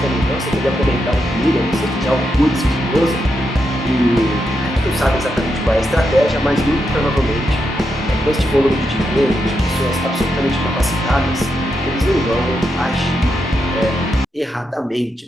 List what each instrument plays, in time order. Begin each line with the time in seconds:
Already playing: fingered electric bass C2, distorted electric guitar F2 C3 F3
0.22 distorted electric guitar F2 C3 F3, kick, crash
0.52 fingered electric bass C2, distorted electric guitar F2 C3 F3, snare, crash
0.83 fingered electric bass C2, distorted electric guitar F2 C3 F3, kick, crash
1.13 fingered electric bass E1, distorted electric guitar F2 C3 F3, kick, crash
1.41 fingered electric bass C2, distorted electric guitar F2 C3 F3, crash
1.72 fingered electric bass C2, distorted electric guitar F2 C3 F3, snare, crash
2.02 fingered electric bass C2, distorted electric guitar F2 C3 F3, crash
2.34 fingered electric bass C2, distorted electric guitar F2 C3 F3, kick, crash
2.65 fingered electric bass C2, distorted electric guitar F2 C3 F3, kick, crash
2.95 fingered electric bass C2, distorted electric guitar F2 C3 F3, snare, crash
3.25 fingered electric bass C2, distorted electric guitar F2 C3 F3, kick, crash
3.55 fingered electric bass C2, distorted electric guitar F2 C3 F3, kick, crash
3.85 fingered electric bass C2, distorted electric guitar F2 C3 F3, crash
4.15 fingered electric bass C2, distorted electric guitar F2 C3 F3, snare, crash
4.45 fingered electric bass C2, distorted electric guitar F2 C3 F3, crash
4.76 fingered electric bass D1, distorted electric guitar D2 A2 D3, kick, crash
5.07 distorted electric guitar D2 A2 D3, kick, crash
5.37 fingered electric bass D1, distorted electric guitar D2 A2 D3, snare, crash
5.66 fingered electric bass D1, distorted electric guitar D2 A2 D3, kick, crash
5.97 fingered electric bass F1, distorted electric guitar D2 A2 D3, kick, crash
6.26 fingered electric bass D1, distorted electric guitar D2 A2 D3, crash
6.57 fingered electric bass D1, distorted electric guitar D2 A2 D3, snare, crash
6.87 fingered electric bass D1, distorted electric guitar D2 A2 D3, crash
7.17 fingered electric bass D1, distorted electric guitar D2 A2 D3, kick, crash
7.48 fingered electric bass D1, distorted electric guitar D2 A2 D3, kick, crash
7.78 fingered electric bass D1, distorted electric guitar D2 A2 D3, snare, crash
8.08 fingered electric bass D1, distorted electric guitar D2 A2 D3, kick, crash
8.39 fingered electric bass D1, distorted electric guitar D2 A2 D3, kick, snare
8.68 fingered electric bass D1, distorted electric guitar D2 A2 D3, snare
8.98 fingered electric bass D1, distorted electric guitar D2 A2 D3, snare
9.16 snare
9.29 fingered electric bass G1, distorted electric guitar D2 A2 D3, snare
9.45 snare
9.59 fingered electric bass F1, distorted electric guitar F2 C3 F3, kick, crash
9.89 distorted electric guitar F2 C3 F3, crash
10.20 fingered electric bass F1, distorted electric guitar F2 C3 F3, snare, crash
10.49 fingered electric bass F1, distorted electric guitar F2 C3 F3, crash
10.80 fingered electric bass A1, distorted electric guitar F2 C3 F3, kick, crash
11.09 fingered electric bass F1, distorted electric guitar F2 C3 F3, kick, crash
11.40 fingered electric bass F1, distorted electric guitar F2 C3 F3, snare, crash
11.71 fingered electric bass F1, distorted electric guitar F2 C3 F3, crash
12.01 fingered electric bass F1, distorted electric guitar F2 C3 F3, kick, crash
12.32 fingered electric bass F1, distorted electric guitar F2 C3 F3, crash
12.62 fingered electric bass F1, distorted electric guitar F2 C3 F3, snare, crash
12.93 fingered electric bass F1, distorted electric guitar F2 C3 F3, crash
13.22 fingered electric bass F1, distorted electric guitar F2 C3 F3, kick, crash
13.52 fingered electric bass F1, distorted electric guitar F2 C3 F3, kick, crash
13.82 fingered electric bass F1, distorted electric guitar F2 C3 F3, snare, crash
14.13 fingered electric bass C2, distorted electric guitar C3 G3 C4, kick, crash